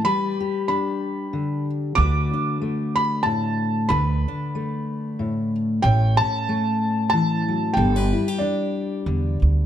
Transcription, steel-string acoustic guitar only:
0.05 G3 B4
0.40 G4
0.69 D4
1.33 D3
1.96 D3 A3 D4 F#4 B4
2.33 D4
2.62 A3
3.25 A2
3.90 D3 B4
4.28 D4
4.55 A3
5.19 A2
5.84 A2 C#5
6.21 C#4
6.49 A3
7.13 E3
7.48 F#3
7.77 G3 A4
7.96 B4
8.13 E4
8.28 G4
8.41 D4
9.07 D3

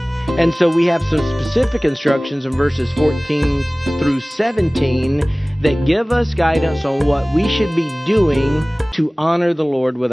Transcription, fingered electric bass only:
Already playing: B1
1.01 G1
1.19 G1
2.53 F1
2.97 F1
3.42 E1
4.58 E1
4.77 F1
5.21 G1
5.66 C2
6.12 D2
6.56 D2
7.00 C2
8.17 A1
8.35 A1

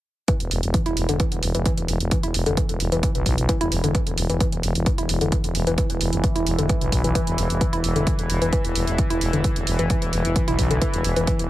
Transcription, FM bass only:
0.40 E1
0.51 E1
0.63 E1
0.86 E1
0.97 E1
1.09 E1
1.32 E1
1.43 E1
1.55 E1
1.78 E1
1.89 E1
2.00 E1
2.23 E1
2.34 E1
2.46 F1
2.69 E1
2.80 E1
2.92 E1
3.15 B1
3.26 B1
3.38 B1
3.61 E1
3.72 E1
3.84 E1
4.07 E1
4.18 E1
4.30 E1
4.52 E1
4.63 E1
4.75 E1
4.98 E1
5.09 E1
5.21 E1
5.44 E1
5.55 E1
5.67 E1
5.90 E1
6.01 E1
6.13 F1
6.36 E1
6.47 E1
6.58 E1
6.81 B1
6.92 B1
7.04 B1
7.27 E1
7.38 E1
7.50 E1
7.73 E1
7.84 E1
7.96 E1
8.19 E1
8.30 E1
8.42 E1
8.64 E1
8.75 E1
8.87 E1
9.10 E1
9.21 E1
9.33 E1
9.56 E1
9.67 E1
9.79 F1
10.02 E1
10.13 E1
10.25 E1
10.48 B1
10.59 B1
10.71 B1
10.94 E1
11.04 E1
11.16 E1
11.39 E1

